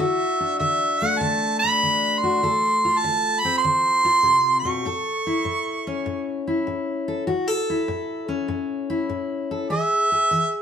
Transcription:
0.00 0.55 D3 medium
0.00 2.22 F#4 medium
0.00 0.58 E5 medium
0.40 1.61 D4 medium
0.59 1.16 D3 medium
0.59 1.01 E5 medium
1.00 3.44 A3 medium
1.00 1.20 F#5 medium
1.18 1.77 D3 medium
1.18 1.59 A5 loud
1.59 2.20 B5 loud
1.64 2.40 D4 medium
1.83 2.38 D3 medium
2.19 3.00 C6 loud
2.24 2.42 F#4 medium
2.43 2.99 D3 medium
2.43 4.86 A4 medium
2.85 4.04 F4 medium
2.98 3.41 A5 loud
3.04 3.59 D3 medium
3.39 3.58 B5 loud
3.45 4.83 C4 medium
3.58 4.58 C6 loud
3.64 4.20 D3 medium
4.05 4.82 F4 medium
4.23 4.64 C3 medium
4.59 6.40 C#6 loud
4.65 4.84 B2 medium
4.85 5.41 A2 medium
4.85 7.07 A4 medium
5.27 6.47 E4 medium
5.45 6.02 A2 medium
5.87 7.26 C#4 medium
6.06 6.63 A2 medium
6.47 7.30 E4 medium
6.67 7.23 A2 medium
7.08 7.25 A4 medium
7.27 7.84 A2 medium
7.27 7.48 F#4 medium
7.48 9.50 A4 medium
7.70 8.89 E4 medium
7.88 8.45 A2 medium
8.28 9.68 C#4 medium
8.48 9.06 A2 medium
8.90 9.68 E4 medium
9.09 9.67 A2 medium
9.51 9.68 A4 medium
9.70 10.27 E3 medium
9.70 10.11 G#4 medium
9.70 10.61 E5 loud
10.12 10.61 G#4 medium
10.31 10.61 E3 medium

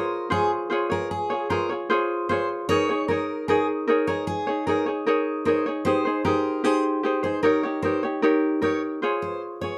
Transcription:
0.00 0.30 F4 medium
0.00 0.30 G#4 medium
0.00 0.30 A#4 medium
0.00 0.29 C5 medium
0.00 0.31 C#5 medium
0.30 0.70 F4 medium
0.30 0.70 G#4 medium
0.30 0.50 G#4 medium
0.30 0.68 C5 medium
0.30 0.71 C#5 medium
0.70 0.91 F4 medium
0.70 0.90 G#4 medium
0.70 0.90 C5 medium
0.70 0.89 C#5 medium
0.90 1.31 F4 soft
0.90 1.30 G#4 soft
0.90 1.10 A#4 medium
0.90 1.29 C#5 medium
1.11 1.48 G#4 medium
1.30 1.50 F4 medium
1.30 1.50 G#4 medium
1.30 1.50 C#5 medium
1.50 1.70 F4 medium
1.50 1.70 G#4 medium
1.50 1.69 A#4 medium
1.50 1.69 C5 medium
1.50 1.68 C#5 medium
1.69 1.89 F4 soft
1.69 1.90 G#4 soft
1.69 1.89 C#5 medium
1.90 2.29 F4 medium
1.90 2.30 G#4 medium
1.90 2.28 C5 medium
1.90 2.30 C#5 medium
2.29 2.69 F4 medium
2.29 2.70 G#4 medium
2.29 2.69 C5 medium
2.29 2.48 C5 medium
2.29 2.70 C#5 medium
2.69 2.89 D#4 medium
2.69 2.89 G#4 medium
2.69 2.89 A#4 medium
2.69 3.06 C#5 loud
2.69 2.88 C#5 medium
2.89 3.08 D#4 soft
2.89 3.09 G#4 medium
2.89 3.08 C#5 medium
3.08 3.48 D#4 medium
3.08 3.49 G#4 medium
3.08 3.48 A#4 medium
3.08 3.46 A#4 medium
3.08 3.49 C#5 medium
3.48 3.87 D#4 medium
3.48 3.67 G#4 medium
3.48 3.88 G#4 medium
3.48 3.86 A#4 medium
3.48 3.89 C#5 medium
3.88 4.07 D#4 medium
3.88 4.08 G#4 medium
3.88 4.07 A#4 medium
3.88 4.06 C#5 medium
4.07 4.48 D#4 soft
4.07 4.47 G#4 soft
4.07 4.26 A#4 medium
4.07 4.46 C#5 medium
4.27 4.64 G#4 medium
4.47 4.67 D#4 soft
4.47 4.67 G#4 soft
4.47 4.66 C#5 medium
4.67 4.87 D#4 medium
4.67 4.86 G#4 medium
4.67 4.86 A#4 medium
4.67 4.85 A#4 medium
4.67 4.85 C#5 medium
4.86 5.06 D#4 soft
4.86 5.07 G#4 soft
4.86 5.06 C#5 medium
5.06 5.45 D#4 medium
5.06 5.46 G#4 medium
5.06 5.45 A#4 medium
5.06 5.47 C#5 loud
5.45 5.66 D#4 medium
5.45 5.66 G#4 medium
5.45 5.66 A#4 medium
5.45 5.64 C5 medium
5.45 5.65 C#5 medium
5.66 5.85 D#4 soft
5.66 5.86 G#4 medium
5.66 5.85 C#5 medium
5.85 6.06 D#4 medium
5.85 6.05 G4 medium
5.85 6.05 G#4 medium
5.85 6.23 C5 loud
5.85 6.04 C5 medium
6.05 6.25 D#4 medium
6.05 6.26 G#4 soft
6.05 6.25 C5 medium
6.25 6.63 D#4 medium
6.25 6.63 G4 medium
6.25 6.64 G#4 medium
6.25 6.64 A#4 medium
6.25 6.65 C5 medium
6.64 7.03 D#4 medium
6.64 7.02 G4 medium
6.64 6.83 G#4 medium
6.64 7.04 G#4 medium
6.64 7.05 C5 loud
7.03 7.24 D#4 medium
7.03 7.23 G4 medium
7.03 7.23 G#4 medium
7.03 7.22 C5 medium
7.23 7.42 D#4 soft
7.23 7.44 G#4 medium
7.23 7.43 C5 soft
7.23 7.42 C5 medium
7.43 7.63 D#4 medium
7.43 7.63 G4 medium
7.43 7.81 A#4 medium
7.43 7.63 A#4 medium
7.43 7.62 C#5 medium
7.63 7.83 D#4 medium
7.63 7.84 G4 soft
7.63 7.83 C#5 medium
7.82 8.04 D#4 medium
7.82 8.03 G4 medium
7.82 8.03 A#4 medium
7.82 8.02 C5 medium
7.82 8.02 C#5 medium
8.03 8.22 D#4 soft
8.03 8.22 G4 medium
8.03 8.23 C#5 medium
8.22 8.62 D#4 medium
8.22 8.62 G4 medium
8.22 8.60 A#4 medium
8.22 8.63 C#5 loud
8.62 9.02 D#4 medium
8.62 9.03 G4 medium
8.62 9.02 A#4 medium
8.62 8.81 C#5 medium
8.62 9.03 C#5 medium
9.02 9.62 F4 medium
9.02 9.62 G#4 medium
9.02 9.62 C5 medium
9.02 9.60 C#5 medium
9.22 9.41 C5 medium
9.61 9.77 F4 soft
9.61 9.77 G#4 soft
9.61 9.77 C#5 medium
9.61 9.77 C#5 soft

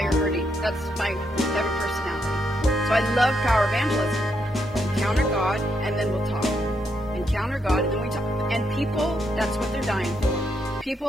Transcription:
0.00 0.14 G#3 medium
0.00 0.14 A#3 medium
0.00 0.14 C4 soft
0.00 0.14 D4 medium
0.00 0.14 F4 medium
0.00 0.13 A#4 medium
0.10 2.18 D#2 medium
0.10 1.33 D#3 medium
0.10 5.12 D#3 medium
0.10 2.62 G3 medium
0.10 2.62 A#3 medium
0.10 1.11 D#4 medium
0.10 1.12 G4 medium
0.10 2.61 G4 medium
0.10 2.62 A#4 medium
0.10 1.13 A#4 loud
0.10 kick medium
0.10 closed hi-hat medium
0.54 0.98 A#4 medium
0.54 closed hi-hat soft
0.96 1.40 C5 medium
0.96 closed hi-hat medium
1.35 2.37 D#4 medium
1.35 2.38 G4 medium
1.35 2.39 C#5 medium
1.35 snare loud
1.35 closed hi-hat medium
1.41 2.62 G4 medium
1.41 2.61 A#4 medium
1.41 2.02 D#5 loud
1.80 closed hi-hat medium
2.03 2.23 D#5 medium
2.22 2.60 G1 medium
2.22 2.62 D#5 medium
2.22 closed hi-hat medium
2.61 4.70 G#1 medium
2.61 3.86 G#2 medium
2.61 5.14 G#3 medium
2.61 5.14 C4 medium
2.61 3.63 D#4 medium
2.61 3.64 G#4 medium
2.61 5.14 G#4 medium
2.61 5.14 C5 medium
2.61 3.65 C5 medium
2.61 kick loud
2.61 closed hi-hat medium
2.67 4.30 C5 medium
2.67 4.30 D#5 medium
2.67 4.30 G#5 loud
3.06 closed hi-hat soft
3.48 kick medium
3.48 closed hi-hat medium
3.88 4.90 D#4 medium
3.88 4.91 G#4 medium
3.88 3.98 D5 medium
3.88 snare medium
3.98 4.73 D#5 medium
4.12 snare medium
4.33 4.72 G#5 medium
4.55 snare medium
4.74 5.13 G1 medium
4.74 5.13 D#5 medium
4.74 snare medium
4.97 snare medium
5.15 6.39 G#1 medium
5.15 6.39 G#2 medium
5.15 6.84 D#3 soft
5.15 6.85 G#3 soft
5.15 6.85 C4 medium
5.15 6.16 D#4 medium
5.15 6.17 G#4 medium
5.15 5.24 B4 medium
5.15 kick medium
5.15 crash medium
5.25 6.21 C5 medium
5.58 closed hi-hat soft
6.01 closed hi-hat soft
6.41 7.23 A#1 medium
6.41 7.43 D#4 medium
6.41 7.43 G#4 medium
6.41 7.44 D#5 medium
6.41 snare loud
6.41 closed hi-hat medium
6.85 7.23 D#3 soft
6.85 7.24 G#3 soft
6.85 7.24 C4 soft
6.85 closed hi-hat soft
7.27 7.66 G1 medium
7.27 kick medium
7.27 closed hi-hat soft
7.67 8.92 G#1 medium
7.67 8.92 G#2 medium
7.67 10.18 D#3 soft
7.67 10.19 G#3 soft
7.67 10.19 C4 soft
7.67 8.69 D#4 medium
7.67 8.70 G#4 medium
7.67 7.77 A#4 medium
7.67 kick medium
7.67 closed hi-hat medium
7.78 8.74 C5 medium
8.11 closed hi-hat soft
8.54 closed hi-hat soft
8.93 9.76 A#1 medium
8.93 9.96 D#4 medium
8.93 9.96 G#4 medium
8.93 9.97 A#4 medium
8.98 snare soft
9.19 snare soft
9.40 snare medium
9.61 snare medium
9.81 10.19 G1 medium
9.81 snare medium
10.03 snare medium
10.21 10.81 G#1 medium
10.21 10.81 G#2 soft
10.21 10.81 D#3 medium
10.21 10.81 G#3 medium
10.21 10.81 G#3 soft
10.21 10.81 C4 soft
10.21 10.81 D#4 medium
10.21 10.81 G4 soft
10.21 10.81 G4 medium
10.21 10.81 C5 medium
10.21 kick medium
10.21 crash medium
10.25 10.81 D#4 medium
10.25 10.81 G4 medium
10.25 10.81 C5 medium
10.65 closed hi-hat soft

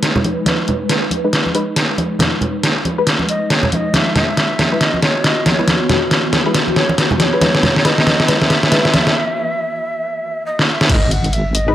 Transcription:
0.00 3.90 G#3 medium
0.00 3.90 D#4 medium
0.00 3.90 B4 medium
0.00 snare medium
0.00 closed hi-hat medium
0.16 low conga loud
0.24 closed hi-hat medium
0.24 high conga medium
0.46 snare medium
0.46 closed hi-hat medium
0.46 high conga medium
0.68 closed hi-hat medium
0.68 low conga medium
0.89 snare medium
0.89 closed hi-hat medium
1.11 closed hi-hat medium
1.11 high conga medium
1.24 1.42 G#3 medium
1.24 1.42 D#4 medium
1.24 1.42 B4 medium
1.33 snare medium
1.33 closed hi-hat medium
1.46 high conga medium
1.55 1.74 G#3 medium
1.55 1.74 D#4 medium
1.55 1.74 B4 loud
1.55 closed hi-hat medium
1.76 snare medium
1.76 closed hi-hat medium
1.98 closed hi-hat medium
1.98 high conga medium
2.19 snare medium
2.19 closed hi-hat medium
2.19 high conga medium
2.19 low conga medium
2.41 closed hi-hat medium
2.41 low conga medium
2.63 snare medium
2.63 closed hi-hat medium
2.85 closed hi-hat medium
2.85 high conga medium
2.98 3.08 G#3 medium
2.98 3.08 D#4 medium
2.98 3.08 B4 medium
3.07 snare medium
3.07 closed hi-hat medium
3.19 high conga medium
3.29 3.52 D#5 loud
3.29 closed hi-hat medium
3.50 3.72 C#5 loud
3.50 snare medium
3.50 closed hi-hat medium
3.63 low conga medium
3.72 3.77 E5 medium
3.72 closed hi-hat medium
3.72 high conga medium
3.76 3.96 D#5 loud
3.94 9.12 E3 medium
3.94 7.38 B3 medium
3.94 9.12 F#4 medium
3.94 4.15 E5 loud
3.94 snare medium
3.94 closed hi-hat medium
3.94 high conga medium
4.16 4.83 E5 loud
4.16 snare medium
4.16 closed hi-hat soft
4.16 low conga medium
4.37 snare medium
4.37 closed hi-hat medium
4.59 snare medium
4.59 closed hi-hat medium
4.59 high conga medium
4.72 4.80 G#3 medium
4.72 4.80 E4 medium
4.72 4.80 B4 medium
4.81 5.02 D#5 loud
4.81 snare medium
4.81 closed hi-hat medium
4.94 high conga medium
5.02 5.26 C#5 medium
5.02 snare medium
5.02 closed hi-hat medium
5.02 muted conga medium
5.24 5.46 D#5 loud
5.24 snare medium
5.24 closed hi-hat medium
5.46 5.51 D#5 medium
5.46 snare medium
5.46 open hi-hat medium
5.46 high conga medium
5.50 6.11 C#5 medium
5.59 5.66 G#3 medium
5.59 5.66 E4 medium
5.59 5.66 B4 medium
5.59 muted conga soft
5.67 snare medium
5.67 closed hi-hat medium
5.67 high conga medium
5.89 snare medium
5.89 closed hi-hat soft
5.89 low conga medium
6.11 snare medium
6.11 closed hi-hat medium
6.33 snare medium
6.33 closed hi-hat medium
6.33 high conga medium
6.46 6.53 G#3 medium
6.46 6.53 E4 medium
6.46 6.53 B4 medium
6.54 snare medium
6.54 closed hi-hat medium
6.68 high conga medium
6.76 6.97 C#5 medium
6.76 snare medium
6.76 closed hi-hat medium
6.89 muted conga medium
6.98 7.05 B4 medium
6.98 snare medium
6.98 closed hi-hat medium
7.11 low conga medium
7.20 7.25 D#5 loud
7.20 snare medium
7.20 open hi-hat medium
7.20 high conga medium
7.24 7.87 C#5 loud
7.33 7.40 G#3 medium
7.33 7.40 E4 medium
7.33 7.40 B4 medium
7.41 7.61 G#3 medium
7.41 9.14 A#3 medium
7.41 7.61 E4 medium
7.41 7.61 B4 medium
7.41 snare medium
7.41 closed hi-hat medium
7.41 high conga medium
7.55 snare medium
7.63 snare medium
7.63 closed hi-hat medium
7.63 low conga medium
7.76 snare medium
7.85 8.05 G#3 medium
7.85 8.04 E4 medium
7.85 8.04 B4 medium
7.85 8.30 D#5 loud
7.85 snare medium
7.85 closed hi-hat medium
7.98 snare medium
8.07 snare loud
8.07 closed hi-hat medium
8.07 high conga medium
8.20 snare medium
8.28 8.48 G#3 medium
8.28 8.48 E4 medium
8.28 8.48 B4 medium
8.28 10.46 E5 loud
8.28 snare loud
8.28 closed hi-hat medium
8.41 snare medium
8.41 high conga medium
8.50 snare loud
8.50 closed hi-hat medium
8.50 muted conga medium
8.63 snare medium
8.72 8.91 G#3 medium
8.72 8.91 E4 medium
8.72 8.91 B4 medium
8.72 snare loud
8.72 closed hi-hat medium
8.85 snare medium
8.94 snare loud
8.94 open hi-hat loud
8.94 high conga medium
9.07 snare medium
9.07 muted conga soft
10.46 10.66 D#5 loud
10.59 snare medium
10.68 10.74 F#5 medium
10.73 10.90 E5 loud
10.81 snare loud
10.89 11.75 G#1 loud
10.89 11.75 G#3 medium
10.89 11.75 D#4 medium
10.89 11.75 A#4 medium
10.89 11.13 D#5 loud
10.89 10.94 E5 loud
10.89 kick loud
10.89 closed hi-hat medium
10.89 crash loud
10.89 impact medium
11.11 11.35 F#5 loud
11.11 closed hi-hat medium
11.24 closed hi-hat soft
11.33 11.57 E5 loud
11.33 closed hi-hat medium
11.55 11.75 D#5 loud
11.55 closed hi-hat medium
11.68 11.75 G#3 medium
11.68 11.75 D#4 medium
11.68 11.75 B4 medium

